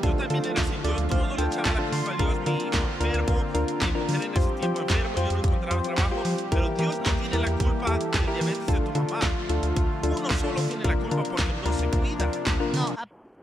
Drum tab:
HH |x-xxx-xxx-xxx-ox|x-xxx-xxx-xxx-ox|x-xxx-xxx-xxx-ox|x-xxx-xxx-xxx-ox|
CP |----x-------x---|----x-------x---|----x-------x---|----x-------x---|
SD |----o-------o---|----o-------o---|----o-------o---|----o-------o---|
BD |o---o---o---o---|o---o---o---o---|o---o---o---o---|o---o---o---o---|

HH |x-xxx-xxx-xxx-ox|x-xxx-xxx-xxx-ox|
CP |----x-------x---|----x-------x---|
SD |----o-------o---|----o-------o---|
BD |o---o---o---o---|o---o---o---o---|